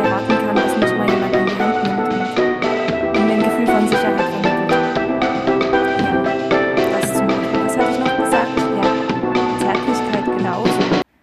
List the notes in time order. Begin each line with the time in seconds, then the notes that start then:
Already playing: C4 E4 A4
0.03 A2 C5 A5, closed hi-hat
0.18 closed hi-hat
0.28 C4 E4 A4 C5 A5, kick, cross-stick, closed hi-hat
0.55 C4 E4 F#4 B4 G5, cross-stick, closed hi-hat
0.70 closed hi-hat
0.82 B1 F#4 D#5, kick, closed hi-hat
0.95 B3 D#4 F#4
1.07 B3 D#4 F#4 G4 E5, cross-stick, closed hi-hat
1.22 B1, closed hi-hat
1.33 B3 D#4 F#4 D#5, kick, closed hi-hat
1.47 cross-stick
1.59 B3 D#4 A4 F#5, closed hi-hat
1.67 F#5
1.73 F#5, closed hi-hat
1.83 F#5, kick, closed hi-hat
1.91 F#5
1.97 B3 D#4 A4 F#5
2.06 F#5
2.10 B2 F#5, closed hi-hat
2.20 F#5
2.25 closed hi-hat
2.37 B3 D#4 F#4 D#5, kick, cross-stick, closed hi-hat
2.62 B3 D#4 G4 A4 E5, cross-stick, closed hi-hat
2.72 E5, closed hi-hat
2.80 E5
2.86 E2 E5, kick, closed hi-hat
2.93 E5
3.01 B3 E4 G4 E5
3.14 B3 E4 G4 E5, cross-stick, closed hi-hat
3.23 E5
3.28 E2 E5, closed hi-hat
3.39 B3 E4 A4 E5, kick, closed hi-hat
3.47 E5
3.54 E5
3.66 B3 E4 F#4 A4 F#5, closed hi-hat
3.80 closed hi-hat
3.92 B4 G5, kick, cross-stick, closed hi-hat
4.07 B3 E4 G4
4.17 E3 C5 A5, closed hi-hat
4.31 closed hi-hat
4.44 B3 E4 G4 D5 A5, kick, cross-stick, closed hi-hat
4.69 B3 E4 G4 B4 G5, cross-stick, closed hi-hat
4.83 closed hi-hat
4.95 C2 G4 E5, kick, closed hi-hat
5.09 C4 E4 G4
5.21 C4 E4 G4 A4 F#5, cross-stick, closed hi-hat
5.35 C2, closed hi-hat
5.47 C4 E4 G4 E5, kick, closed hi-hat
5.61 cross-stick
5.73 C4 E4 G4 B4 G5, closed hi-hat
5.82 G5
5.87 G5, closed hi-hat
5.95 G5
5.99 kick, closed hi-hat
6.04 G5
6.12 C4 E4 G4 G5
6.24 C3 G4 E5, closed hi-hat
6.39 closed hi-hat
6.51 C4 E4 G4 A4 D5, kick, cross-stick, closed hi-hat
6.77 C4 E4 F#4 G4 E5, cross-stick, closed hi-hat
6.87 E5
6.91 E5, closed hi-hat
7.02 C2 E5, kick, closed hi-hat
7.09 E5
7.14 C4 E4 A4 E5
7.24 C4 E4 G4 E5
7.29 E5, cross-stick, closed hi-hat
7.38 E5
7.43 C2 E5, closed hi-hat
7.53 C4 E4 A4 E5, kick, closed hi-hat
7.61 E5
7.68 E5
7.79 C4 E4 A4 B4 F#5, closed hi-hat
7.94 closed hi-hat
8.06 C5 G5, kick, cross-stick, closed hi-hat
8.18 C4 E4 A4
8.31 C3 C5 A5, closed hi-hat
8.45 closed hi-hat
8.56 C4 E4 A4, kick, cross-stick, closed hi-hat
8.82 C4 E4 A4 C5 A5, cross-stick, closed hi-hat
8.96 closed hi-hat
9.01 A5
9.08 B1 A5, kick, closed hi-hat
9.14 A5
9.23 B3 D#4 F#4 A5
9.31 B3 A5, cross-stick, closed hi-hat
9.35 D#4 F#4 A5
9.46 B1 A5, closed hi-hat
9.55 A5
9.60 B3 D#4 F#4 A5, kick, closed hi-hat
9.69 A5
9.75 A5, cross-stick
9.84 B3 D#4 A4 A5, closed hi-hat
9.92 A5
10.00 A5, closed hi-hat
10.08 A5
10.13 A5, kick, closed hi-hat
10.23 B3 A5
10.27 D#4 F#4 A5
10.37 B2 A5, closed hi-hat
10.44 A5
10.53 closed hi-hat
10.65 B3 D#4 F#4, kick, snare
10.79 snare
10.91 B3 D#4 F#4, snare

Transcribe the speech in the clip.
erwarten kann, dass mich immer jemand an die Hand nimmt und, und mir ein Gefühl von Sicherheit vermittelt. Hm. Ja, das zum Beispiel. Was hatte ich noch gesagt? Ja, Zärtlichkeit genauso.